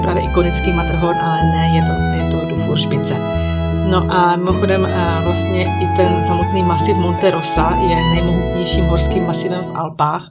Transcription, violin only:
0, 0, Header, 1, 2, 480
1, 0, Start_track
1, 0, Key_signature, 4, "major"
1, 0, Tempo, 769231
1, 880, Time_signature, 4, 2, 24, 8
1, 6114, End_track
2, 0, Start_track
2, 0, Title_t, "Violin"
2, 0, Program_c, 0, 40
2, 0, Note_on_c, 0, 81, 71
2, 163, Note_off_c, 0, 81, 0
2, 166, Note_on_c, 0, 79, 92
2, 647, Note_on_c, 0, 80, 83
2, 657, Note_off_c, 0, 79, 0
2, 1130, Note_on_c, 0, 78, 82
2, 1139, Note_off_c, 0, 80, 0
2, 1367, Note_on_c, 0, 76, 76
2, 1377, Note_off_c, 0, 78, 0
2, 1604, Note_off_c, 0, 76, 0
2, 1611, Note_on_c, 0, 76, 62
2, 1829, Note_off_c, 0, 76, 0
2, 1851, Note_on_c, 0, 76, 91
2, 2540, Note_off_c, 0, 76, 0
2, 2808, Note_on_c, 0, 75, 81
2, 3048, Note_on_c, 0, 76, 95
2, 3057, Note_off_c, 0, 75, 0
2, 3529, Note_on_c, 0, 80, 76
2, 3538, Note_off_c, 0, 76, 0
2, 4013, Note_on_c, 0, 81, 94
2, 4023, Note_off_c, 0, 80, 0
2, 4440, Note_off_c, 0, 81, 0
2, 4443, Note_on_c, 0, 81, 62
2, 4482, Note_on_c, 0, 80, 83
2, 4491, Note_off_c, 0, 81, 0
2, 4722, Note_on_c, 0, 81, 99
2, 4732, Note_off_c, 0, 80, 0
2, 4970, Note_on_c, 0, 83, 114
2, 4979, Note_off_c, 0, 81, 0
2, 5085, Note_off_c, 0, 83, 0
2, 5088, Note_on_c, 0, 76, 85
2, 6019, Note_off_c, 0, 76, 0
2, 6114, End_track
0, 0, End_of_file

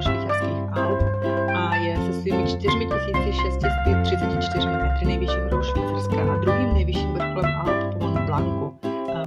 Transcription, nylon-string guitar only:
0, 0, Header, 1, 2, 480
1, 0, Start_track
1, 0, Key_signature, -1, "major"
1, 0, Tempo, 475059
1, 64, Time_signature, 4, 2, 24, 8
1, 9341, End_track
2, 0, Start_track
2, 0, Title_t, "Nylon-string guitar"
2, 0, Program_c, 0, 24
2, 50, Note_on_c, 0, 60, 72
2, 60, Note_on_c, 0, 64, 62
2, 69, Note_on_c, 0, 67, 70
2, 273, Note_off_c, 0, 60, 0
2, 278, Note_off_c, 0, 64, 0
2, 283, Note_off_c, 0, 67, 0
2, 400, Note_on_c, 0, 60, 66
2, 414, Note_on_c, 0, 64, 58
2, 422, Note_on_c, 0, 67, 76
2, 628, Note_off_c, 0, 60, 0
2, 635, Note_off_c, 0, 64, 0
2, 639, Note_off_c, 0, 67, 0
2, 766, Note_on_c, 0, 60, 71
2, 777, Note_on_c, 0, 64, 64
2, 785, Note_on_c, 0, 67, 75
2, 1063, Note_off_c, 0, 60, 0
2, 1068, Note_off_c, 0, 64, 0
2, 1072, Note_off_c, 0, 67, 0
2, 1244, Note_on_c, 0, 60, 64
2, 1252, Note_on_c, 0, 64, 60
2, 1266, Note_on_c, 0, 67, 69
2, 1686, Note_off_c, 0, 60, 0
2, 1689, Note_off_c, 0, 64, 0
2, 1696, Note_off_c, 0, 67, 0
2, 1971, Note_on_c, 0, 60, 67
2, 1984, Note_on_c, 0, 65, 57
2, 1993, Note_on_c, 0, 69, 72
2, 2193, Note_off_c, 0, 60, 0
2, 2199, Note_off_c, 0, 65, 0
2, 2204, Note_off_c, 0, 69, 0
2, 2325, Note_on_c, 0, 60, 87
2, 2334, Note_on_c, 0, 65, 75
2, 2346, Note_on_c, 0, 69, 87
2, 2550, Note_off_c, 0, 60, 0
2, 2554, Note_off_c, 0, 65, 0
2, 2560, Note_off_c, 0, 69, 0
2, 2679, Note_on_c, 0, 60, 68
2, 2690, Note_on_c, 0, 65, 58
2, 2702, Note_on_c, 0, 69, 76
2, 2979, Note_off_c, 0, 60, 0
2, 2984, Note_off_c, 0, 65, 0
2, 2990, Note_off_c, 0, 69, 0
2, 3168, Note_on_c, 0, 60, 71
2, 3176, Note_on_c, 0, 65, 63
2, 3188, Note_on_c, 0, 72, 82
2, 3607, Note_off_c, 0, 60, 0
2, 3611, Note_off_c, 0, 65, 0
2, 3617, Note_off_c, 0, 72, 0
2, 3886, Note_on_c, 0, 60, 67
2, 3895, Note_on_c, 0, 65, 61
2, 3907, Note_on_c, 0, 69, 79
2, 4110, Note_off_c, 0, 60, 0
2, 4114, Note_off_c, 0, 65, 0
2, 4120, Note_off_c, 0, 69, 0
2, 4249, Note_on_c, 0, 60, 66
2, 4257, Note_on_c, 0, 65, 62
2, 4270, Note_on_c, 0, 69, 76
2, 4471, Note_off_c, 0, 60, 0
2, 4476, Note_off_c, 0, 65, 0
2, 4482, Note_off_c, 0, 69, 0
2, 4609, Note_on_c, 0, 60, 72
2, 4615, Note_on_c, 0, 65, 57
2, 4622, Note_on_c, 0, 69, 74
2, 4904, Note_off_c, 0, 60, 0
2, 4907, Note_off_c, 0, 65, 0
2, 4910, Note_off_c, 0, 69, 0
2, 5094, Note_on_c, 0, 60, 66
2, 5104, Note_on_c, 0, 65, 61
2, 5112, Note_on_c, 0, 69, 75
2, 5531, Note_off_c, 0, 60, 0
2, 5536, Note_off_c, 0, 65, 0
2, 5539, Note_off_c, 0, 69, 0
2, 5805, Note_on_c, 0, 59, 63
2, 5813, Note_on_c, 0, 62, 57
2, 5827, Note_on_c, 0, 67, 74
2, 6030, Note_off_c, 0, 59, 0
2, 6034, Note_off_c, 0, 62, 0
2, 6041, Note_off_c, 0, 67, 0
2, 6159, Note_on_c, 0, 59, 70
2, 6172, Note_on_c, 0, 62, 60
2, 6182, Note_on_c, 0, 69, 79
2, 6387, Note_off_c, 0, 59, 0
2, 6394, Note_off_c, 0, 62, 0
2, 6399, Note_off_c, 0, 69, 0
2, 6526, Note_on_c, 0, 59, 66
2, 6538, Note_on_c, 0, 62, 69
2, 6547, Note_on_c, 0, 67, 68
2, 6823, Note_off_c, 0, 59, 0
2, 6829, Note_off_c, 0, 62, 0
2, 6834, Note_off_c, 0, 67, 0
2, 7006, Note_on_c, 0, 59, 69
2, 7018, Note_on_c, 0, 62, 65
2, 7024, Note_on_c, 0, 67, 80
2, 7448, Note_off_c, 0, 59, 0
2, 7455, Note_off_c, 0, 62, 0
2, 7456, Note_off_c, 0, 67, 0
2, 7727, Note_on_c, 0, 60, 68
2, 7738, Note_on_c, 0, 64, 60
2, 7744, Note_on_c, 0, 67, 70
2, 7952, Note_off_c, 0, 60, 0
2, 7957, Note_off_c, 0, 64, 0
2, 7960, Note_off_c, 0, 67, 0
2, 8090, Note_on_c, 0, 60, 72
2, 8098, Note_on_c, 0, 64, 55
2, 8112, Note_on_c, 0, 67, 72
2, 8314, Note_off_c, 0, 60, 0
2, 8318, Note_off_c, 0, 64, 0
2, 8325, Note_off_c, 0, 67, 0
2, 8446, Note_on_c, 0, 60, 67
2, 8461, Note_on_c, 0, 64, 56
2, 8467, Note_on_c, 0, 67, 76
2, 8744, Note_off_c, 0, 60, 0
2, 8752, Note_off_c, 0, 64, 0
2, 8755, Note_off_c, 0, 67, 0
2, 8921, Note_on_c, 0, 60, 84
2, 8931, Note_on_c, 0, 64, 74
2, 8940, Note_on_c, 0, 67, 89
2, 9170, Note_off_c, 0, 64, 0
2, 9174, Note_on_c, 0, 76, 65
2, 9341, Note_off_c, 0, 60, 0
2, 9341, Note_off_c, 0, 67, 0
2, 9341, Note_off_c, 0, 76, 0
2, 9341, End_track
0, 0, End_of_file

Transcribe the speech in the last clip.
švýcarských Alp a je se svými 4634 metry nejvyšší horou Švýcarska a druhým nejvyšším vrcholem Alp po Mont Blancu. Eh,